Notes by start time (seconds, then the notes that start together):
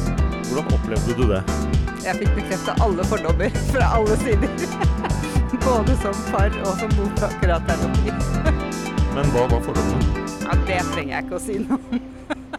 Already playing: F1 F3 A3 C4 G4 E5
0.06 F4, closed hi-hat, high conga
0.17 G1 F3 A3 B3 E4 G4, kick, closed hi-hat
0.32 D5, closed hi-hat
0.44 open hi-hat
0.58 G5, closed hi-hat
0.70 kick, snare, closed hi-hat
0.84 closed hi-hat, high conga
0.96 G1, open hi-hat, low conga
1.10 B4, closed hi-hat
1.22 B1 G4, kick, closed hi-hat
1.36 closed hi-hat
1.47 D2 F3 A3 B3 F4 G4 E5, open hi-hat, high conga, low conga
1.62 closed hi-hat
1.73 G1, kick, snare, closed hi-hat
1.87 G4, closed hi-hat
2.00 open hi-hat
2.13 C5, closed hi-hat, high conga
2.24 E3 C4 D4 A4 C5, kick, closed hi-hat
2.40 G5, closed hi-hat
2.51 open hi-hat
2.65 C6, closed hi-hat
2.77 kick, snare, closed hi-hat
2.91 closed hi-hat, high conga
3.03 C2, open hi-hat, low conga
3.17 E5, closed hi-hat
3.29 G1 C5, kick, closed hi-hat
3.43 closed hi-hat
3.54 G1 B4, open hi-hat, high conga, low conga
3.68 G1, closed hi-hat
3.80 G1, kick, snare, closed hi-hat
3.94 G1 C5, closed hi-hat
4.06 G1 E3 B3 C4 D4 E4, open hi-hat
4.20 C5, closed hi-hat, high conga
4.31 G1 F3 A3 B3 E4 G4 B4 A5 E6, kick, closed hi-hat
4.46 D5, closed hi-hat
4.58 open hi-hat
4.72 G5, closed hi-hat
4.84 kick, snare, closed hi-hat
4.98 closed hi-hat, high conga
5.10 G1, open hi-hat, low conga
5.23 B4, closed hi-hat
5.35 B1 G4, kick, closed hi-hat
5.49 closed hi-hat
5.60 D2 F3 A3 B3 F4 G4 E5, open hi-hat, high conga, low conga
5.75 closed hi-hat
5.87 G1, kick, snare, closed hi-hat
6.01 G4, closed hi-hat
6.13 open hi-hat
6.27 G4, closed hi-hat, high conga
6.38 F3 A3 C4 F4 A4 G5, kick, closed hi-hat
6.53 C5, closed hi-hat
6.65 open hi-hat
6.79 F5, closed hi-hat
6.90 kick, snare, closed hi-hat
7.05 closed hi-hat, high conga
7.17 F1, open hi-hat, low conga
7.30 A4, closed hi-hat
7.42 C2 F4, kick, closed hi-hat
7.56 closed hi-hat
7.68 C2 F3 A3 C4 E4 G4 E5, open hi-hat, high conga, low conga
7.82 C2, closed hi-hat
7.94 kick, snare, closed hi-hat
8.08 F4, closed hi-hat
8.20 F1, open hi-hat
8.34 F4, closed hi-hat, high conga
8.45 G1 F3 A3 B3 E4 G4 B4 A5, kick, closed hi-hat
8.60 D5, closed hi-hat
8.72 open hi-hat
8.86 G5, closed hi-hat
8.98 kick, snare, closed hi-hat
9.11 closed hi-hat, high conga
9.23 G1, open hi-hat, low conga
9.38 B4, closed hi-hat
9.50 B1 G4, kick, closed hi-hat
9.63 closed hi-hat
9.75 D2 F3 A3 B3 F4 G4 E5, open hi-hat, high conga, low conga
9.89 closed hi-hat
10.01 G1, kick, snare, closed hi-hat
10.15 G4, closed hi-hat
10.27 D5, open hi-hat
10.41 C5, closed hi-hat, high conga
10.52 E3 C4 D4 A4 C5, kick, closed hi-hat
10.67 G5, closed hi-hat
10.79 open hi-hat
10.93 C6, closed hi-hat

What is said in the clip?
Hvordan opplevde du det? Jeg fikk bekrefta alle fordommer fra alle sider. Både som par og som mottaker av terapi. Men hva var fordommene? Ja, Det trenger jeg ikke å si noe om.